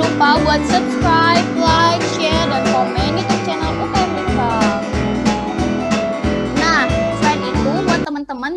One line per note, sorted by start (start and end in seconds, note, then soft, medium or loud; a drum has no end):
0.00 0.16 A1 loud
0.00 0.24 D3 medium
0.00 0.22 D3 medium
0.00 0.24 A3 medium
0.00 0.22 B3 medium
0.00 0.37 C5 medium
0.00 snare loud
0.00 ride medium
0.04 0.25 C4 medium
0.04 0.23 F#4 medium
0.24 0.34 D3 medium
0.24 0.34 A3 medium
0.24 0.35 B3 medium
0.24 0.35 C4 medium
0.24 0.36 F#4 medium
0.24 ride medium
0.34 0.81 D2 medium
0.34 0.56 D3 medium
0.34 0.66 D3 medium
0.34 0.56 A3 medium
0.34 0.66 A3 medium
0.34 0.57 C4 medium
0.34 0.56 F#4 medium
0.34 0.56 D5 loud
0.34 kick loud
0.34 ride medium
0.57 0.68 A3 soft
0.57 0.68 C4 soft
0.57 0.68 F#4 medium
0.57 0.68 A4 medium
0.57 ride medium
0.68 0.89 D3 medium
0.68 0.88 D3 medium
0.68 0.90 A3 medium
0.68 0.88 B3 loud
0.68 0.89 C4 medium
0.68 0.87 F#4 medium
0.68 1.33 C5 medium
0.68 snare loud
0.68 ride medium
0.89 1.00 D3 medium
0.89 1.00 A3 soft
0.89 1.00 B3 medium
0.89 1.00 C4 soft
0.89 1.00 F#4 medium
0.89 ride medium
1.00 1.47 A1 loud
1.00 1.22 D3 medium
1.00 1.31 D3 medium
1.00 1.31 A3 medium
1.00 1.22 A3 medium
1.00 1.21 C4 medium
1.00 1.20 F#4 loud
1.00 kick loud
1.00 snare soft
1.00 ride medium
1.21 1.33 A3 medium
1.21 1.32 C4 medium
1.21 1.33 F#4 medium
1.21 ride medium
1.33 1.54 D3 medium
1.33 1.52 D3 medium
1.33 1.55 A3 medium
1.33 1.53 B3 loud
1.33 1.54 C4 medium
1.33 1.52 F#4 medium
1.33 snare loud
1.33 ride medium
1.53 1.65 D3 medium
1.53 1.66 A3 soft
1.53 1.65 B3 medium
1.53 1.66 C4 medium
1.53 1.65 F#4 medium
1.53 ride medium
1.65 2.12 A1 medium
1.65 1.86 A2 medium
1.65 1.96 A2 medium
1.65 1.87 E3 medium
1.65 1.97 E3 loud
1.65 1.87 G3 medium
1.65 1.87 C#4 medium
1.65 1.86 E4 medium
1.65 1.98 A4 medium
1.65 kick loud
1.65 snare soft
1.65 ride medium
1.87 1.98 G3 soft
1.87 1.98 C#4 soft
1.87 1.99 E4 medium
1.87 ride medium
1.98 2.18 A2 loud
1.98 2.19 E3 medium
1.98 2.18 F#3 medium
1.98 2.20 G3 medium
1.98 2.19 C#4 medium
1.98 2.18 E4 medium
1.98 2.20 B4 loud
1.98 snare loud
1.98 ride medium
2.19 2.30 A2 medium
2.19 2.30 F#3 medium
2.19 2.30 G3 soft
2.19 2.31 C#4 medium
2.19 2.31 E4 medium
2.19 2.29 C#5 loud
2.19 ride medium
2.30 2.77 E1 loud
2.30 2.52 A2 medium
2.30 2.62 A2 medium
2.30 2.52 E3 medium
2.30 2.62 E3 loud
2.30 2.52 G3 medium
2.30 2.51 C#4 loud
2.30 2.50 E4 loud
2.30 2.50 C#5 loud
2.30 kick loud
2.30 ride medium
2.50 2.63 G3 soft
2.50 2.64 C#4 soft
2.50 2.63 E4 medium
2.50 2.61 E5 loud
2.50 ride medium
2.63 2.83 A2 medium
2.63 2.85 E3 medium
2.63 2.84 F#3 loud
2.63 2.85 G3 medium
2.63 2.84 C#4 medium
2.63 2.84 E4 medium
2.63 2.83 E5 loud
2.63 snare loud
2.63 ride medium
2.83 2.96 A2 medium
2.83 2.96 F#3 medium
2.83 2.96 G3 soft
2.83 2.96 C#4 medium
2.83 2.97 E4 medium
2.83 2.95 G5 loud
2.83 ride medium
2.95 3.43 A1 medium
2.95 3.18 A2 medium
2.95 3.27 A2 medium
2.95 3.18 E3 medium
2.95 3.27 E3 loud
2.95 3.18 G3 medium
2.95 3.16 C#4 medium
2.95 3.15 E4 medium
2.95 3.17 E5 loud
2.95 kick loud
2.95 ride medium
3.16 3.28 G3 soft
3.16 3.29 C#4 medium
3.16 3.29 E4 medium
3.16 3.79 G5 loud
3.16 snare soft
3.16 ride medium
3.29 3.48 A2 medium
3.29 3.50 E3 medium
3.29 3.49 F#3 medium
3.29 3.50 G3 medium
3.29 3.49 C#4 medium
3.29 3.48 E4 medium
3.29 snare loud
3.29 ride medium
3.49 3.61 A2 medium
3.49 3.61 F#3 medium
3.49 3.60 G3 soft
3.49 3.60 C#4 soft
3.49 3.61 E4 medium
3.49 ride medium
3.61 3.90 G1 medium
3.61 3.82 A2 medium
3.61 3.93 A2 medium
3.61 3.83 E3 loud
3.61 3.93 E3 loud
3.61 3.83 G3 loud
3.61 3.82 C#4 loud
3.61 3.81 E4 loud
3.61 kick medium
3.61 ride medium
3.82 3.93 G3 soft
3.82 3.93 C#4 medium
3.82 3.94 E4 medium
3.82 ride medium
3.93 4.22 F#1 medium
3.93 4.14 A2 medium
3.93 4.15 E3 medium
3.93 4.14 F#3 loud
3.93 4.16 G3 medium
3.93 4.15 C#4 medium
3.93 4.14 E4 medium
3.93 4.14 G5 medium
3.93 kick medium
3.93 snare loud
3.93 ride medium
4.15 4.26 A2 medium
4.15 4.26 F#3 medium
4.15 4.27 G3 soft
4.15 4.27 C#4 medium
4.15 4.27 E4 medium
4.15 4.25 F#5 medium
4.15 ride medium
4.26 4.73 E1 medium
4.26 4.57 E2 medium
4.26 4.48 E2 medium
4.26 4.57 B2 medium
4.26 4.48 B2 medium
4.26 4.48 E3 medium
4.26 4.49 G#3 medium
4.26 4.48 D4 medium
4.26 4.47 E4 medium
4.26 4.49 F#5 loud
4.26 kick loud
4.26 ride medium
4.48 4.59 E3 soft
4.48 4.60 G#3 soft
4.48 4.60 D4 medium
4.48 4.60 E4 medium
4.48 4.59 E5 medium
4.48 ride medium
4.60 4.79 E2 medium
4.60 4.79 C#3 loud
4.60 4.81 E3 medium
4.60 4.82 G#3 medium
4.60 4.80 D4 medium
4.60 4.80 E4 medium
4.60 4.80 E5 medium
4.60 snare loud
4.60 ride medium
4.81 4.91 E2 medium
4.81 4.92 C#3 medium
4.81 4.92 E3 soft
4.81 4.93 G#3 soft
4.81 4.93 D4 medium
4.81 4.92 E4 medium
4.81 ride medium
4.93 5.38 B1 loud
4.93 5.23 E2 medium
4.93 5.14 E2 loud
4.93 5.23 B2 loud
4.93 5.14 B2 medium
4.93 5.14 E3 medium
4.93 5.14 G#3 loud
4.93 5.13 D4 loud
4.93 5.13 E4 loud
4.93 kick loud
4.93 snare soft
4.93 ride medium
5.14 5.23 E3 soft
5.14 5.24 G#3 medium
5.14 5.25 D4 medium
5.14 5.25 E4 medium
5.14 ride medium
5.24 5.44 E2 medium
5.24 5.45 C#3 loud
5.24 5.46 E3 medium
5.24 5.46 G#3 medium
5.24 5.46 D4 medium
5.24 5.45 E4 medium
5.24 5.45 G#5 loud
5.24 snare loud
5.24 ride medium
5.46 5.57 E2 medium
5.46 5.57 C#3 medium
5.46 5.57 E3 soft
5.46 5.57 G#3 soft
5.46 5.58 D4 medium
5.46 5.58 E4 medium
5.46 5.58 F#5 loud
5.46 ride medium
5.57 6.04 E1 medium
5.57 5.79 E2 medium
5.57 5.88 E2 medium
5.57 5.79 B2 medium
5.57 5.89 B2 loud
5.57 5.79 E3 medium
5.57 5.79 G#3 medium
5.57 5.78 D4 medium
5.57 5.77 E4 medium
5.57 5.80 F#5 medium
5.57 kick loud
5.57 snare soft
5.57 ride medium
5.78 5.90 E3 soft
5.78 5.91 G#3 soft
5.78 5.91 D4 soft
5.78 5.90 E4 soft
5.78 5.90 E5 medium
5.78 ride medium
5.91 6.10 E2 medium
5.91 6.10 C#3 loud
5.91 6.12 E3 medium
5.91 6.12 G#3 medium
5.91 6.11 D4 medium
5.91 6.11 E4 medium
5.91 6.11 E5 medium
5.91 snare loud
5.91 ride medium
6.12 6.22 E2 medium
6.12 6.22 C#3 medium
6.12 6.22 E3 soft
6.12 6.23 G#3 soft
6.12 6.23 D4 soft
6.12 6.23 E4 medium
6.12 ride medium
6.22 6.69 B1 loud
6.22 6.44 E2 medium
6.22 6.53 E2 medium
6.22 6.44 B2 loud
6.22 6.54 B2 medium
6.22 6.44 E3 loud
6.22 6.45 G#3 loud
6.22 6.45 D4 loud
6.22 6.44 E4 loud
6.22 kick loud
6.22 ride medium
6.45 6.54 E3 soft
6.45 6.55 G#3 medium
6.45 6.56 D4 medium
6.45 6.56 E4 medium
6.45 ride medium
6.55 6.75 E2 medium
6.55 6.75 C#3 loud
6.55 6.77 E3 medium
6.55 6.77 G#3 medium
6.55 6.76 D4 medium
6.55 6.75 E4 medium
6.55 6.77 F#5 loud
6.55 snare loud
6.55 ride medium
6.76 6.87 E2 medium
6.76 6.87 C#3 medium
6.76 6.89 E3 soft
6.76 6.89 G#3 soft
6.76 6.89 D4 medium
6.76 6.88 E4 medium
6.76 6.87 E5 medium
6.76 ride medium
6.88 7.35 A1 medium
6.88 7.19 A2 medium
6.88 7.10 A2 medium
6.88 7.19 E3 loud
6.88 7.10 E3 medium
6.88 7.10 G3 medium
6.88 7.10 C#4 medium
6.88 7.09 E4 loud
6.88 7.08 E5 loud
6.88 kick loud
6.88 ride medium
7.10 7.21 G3 soft
7.10 7.22 C#4 soft
7.10 7.22 E4 soft
7.10 7.20 C#5 loud
7.10 ride medium
7.20 7.39 A2 medium
7.20 7.42 E3 medium
7.20 7.40 F#3 loud
7.20 7.43 G3 medium
7.20 7.43 C#4 medium
7.20 7.42 C#5 loud
7.20 snare loud
7.20 ride medium
7.24 7.42 E4 medium
7.42 7.52 A2 medium
7.42 7.53 F#3 medium
7.42 7.55 G3 soft
7.42 7.55 C#4 medium
7.42 7.54 E4 medium
7.42 7.54 B4 loud
7.42 ride medium
7.53 8.00 D2 loud
7.53 7.84 D3 medium
7.53 7.75 D3 medium
7.53 7.84 A3 medium
7.53 7.75 A3 loud
7.53 7.75 C4 loud
7.53 7.74 F#4 medium
7.53 7.60 A4 medium
7.53 kick loud
7.53 ride medium
7.75 7.87 A3 soft
7.75 7.87 C4 soft
7.75 7.85 F#4 medium
7.75 7.87 F#4 medium
7.75 ride medium
7.86 8.05 D3 medium
7.86 8.05 A3 medium
7.86 8.05 B3 loud
7.86 8.05 C4 medium
7.86 8.05 F#4 medium
7.86 snare loud
7.86 ride medium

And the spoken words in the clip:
lupa buat subscribe, like, share, dan komen YouTube channel UKM Litbang. Nah, selain itu buat teman-teman